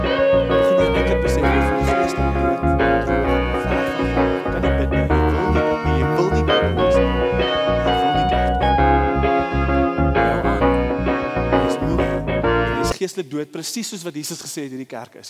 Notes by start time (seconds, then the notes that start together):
Already playing: B2 D#3 F#3 B3 C#4 D#4 B4
0.04 C#4 F#4 B4 C#5 D#5
0.18 muted fingered electric bass stroke
0.33 A#1 C#4 F#4 B4 D#5
0.50 F#2 C#4 F#4 B4 C#5 D#5
0.78 G#1 C#4 F#4 A#4 B4 D#5
0.88 B1
0.95 B1 C#4 F#4 B4 C#5 D#5
1.24 C2 C#4 F#4 B4 C#5 D#5
1.41 C#2 G#2 C#3 F3 G#3 C#4 F4 G#4 F5
1.71 C#4 F4 G#4 F5
1.81 C#2
1.87 C#4 F4 G#4 C#5 F5
1.96 F#4
2.03 muted fingered electric bass stroke
2.18 C#2 C#4 F4 G#4 F5
2.35 C#4 F4 G#4 F5
2.63 D#2 C#4 F4 G#4 F5
2.72 C#2
2.79 A1 A#2 C#4 F4 G#4 C#5 F5
3.07 A#1 G#2 C#4 F4 G#4 F5
3.24 B1 B2 D#3 C#4 D#4 F#4 B4 D#5
3.54 C#4 F#4 B4 D#5
3.64 B1
3.70 C#4 F#4 B4 C#5 D#5
3.88 muted fingered electric bass stroke
3.99 A#1 C#4 F#4 B4 D#5
4.16 F#2 C#4 F#4 B4 D#5
4.45 G#1 C#4 F#4 B4 D#5
4.56 B1
4.63 C#2 C#4 F#4 B4 C#5 D#5
4.91 D2 C#4 F#4 B4 C#5 D#5
5.10 D#2 D#3 A#3 D#4 F#4 A#4 F#5
5.38 D#4 F#4 A#4 F#5
5.48 D#2
5.55 D#4 F#4 A#4 D#5 F#5
5.71 muted fingered electric bass stroke
5.85 D#2 D#4 F#4 A#4 F#5
6.02 D#3 D#4 F#4 A#4 F#5
6.31 D#2 D#4 F#4 A#4 F#5
6.48 G#2 D#4 F#4 A#4 D#5 F#5
6.62 F2
6.76 A1 F#2 D#4 F#4 A#4 C#5 F#5
6.86 A#1
6.94 B1 B2 C#4 D#4 F#4 B4 D#5
7.21 C#4 F#4 B4 D#5
7.32 B1
7.38 C#4 F#4 B4 C#5 D#5
7.42 D#5
7.55 muted fingered electric bass stroke
7.67 A#1 C#4 F#4 B4 D#5
7.86 F#2 C#4 F#4 B4 D#5 F#5
8.14 G#1 C#4 F#4 B4 D#5 F#5
8.23 B1
8.32 B1 C#4 F#4 B4 C#5 D#5
8.60 C2 C#4 F#4 B4 C#5 D#5 G#5
8.78 C#2 G#2 C#3 F3 C#4 F4 G#4 F5
9.06 C#4 F4 G#4 F5
9.16 C#2
9.23 C#4 F4 G#4 C#5 F5
9.39 muted fingered electric bass stroke
9.51 C#2 C#4 F4 G#4 F5
9.68 C#4 F4 G#4 F5
9.98 D#2 C#4 F4 G#4 F5
10.07 C#2
10.15 A1 A#2 C#4 F4 G#4 C#5 F5
10.43 A#1 G#2 C#4 F4 G#4 F5
10.60 B1 B2 C#3 B3 C#4 D#4 F#4 B4 D#5
10.90 C#4 F#4 B4 D#5
10.99 B1
11.06 C#4 F#4 B4 C#5 D#5
11.22 muted fingered electric bass stroke
11.36 A#1 C#4 F#4 B4 D#5
11.52 F#2 C#4 F#4 B4 D#5
11.82 G#1 C#4 F#4 B4 D#5
11.91 B1
11.98 G#1 C#4 F#4 B4 C#5 D#5
12.27 A1 C#4 F#4 B4 C#5 D#5
12.44 A#1 A#2 D3 A#3 D4 F4 A#4 F5
12.73 D4 F4 A#4 F5
12.84 A#1